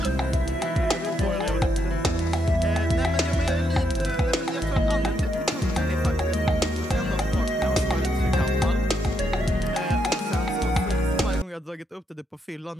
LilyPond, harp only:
\new Staff \with { instrumentName = "Harp" } { \clef bass \time 4/4 \key gis \minor \tempo 4 = 105 r16 e16 r16 b,16 e16 r16 b16 r16 g16 r16 e16 r16 b,16 e16 r16 b16 | r16 g16 r16 e16 r16 b,16 e16 r16 b16 r16 e16 r16 e'16 r16 e16 e16 | r16 ais16 r16 gis16 r16 dis16 r16 fis16 dis16 r16 ais16 r16 gis16 r16 dis16 r16 | fis16 dis16 r16 ais16 r16 gis16 r16 dis16 r16 fis16 dis16 r16 ais16 r16 gis16 r16 |
dis16 r16 fis16 dis16 r16 ais16 r16 gis16 r16 dis16 r16 fis16 dis16 r16 ais16 r16 | }